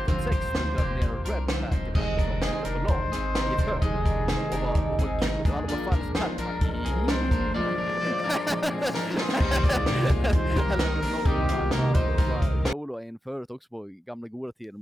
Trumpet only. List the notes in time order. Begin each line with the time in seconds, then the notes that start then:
0.09 C5
2.42 G#4
2.65 A#4
2.89 C5
3.82 G#4
6.16 G#4
6.38 A#4
6.62 A#4
7.09 C5
7.55 D5
8.94 A#4
9.18 C5
9.64 D5
10.35 C5
10.58 A#4
11.26 G4
11.72 A#4
11.95 C5
12.66 A#4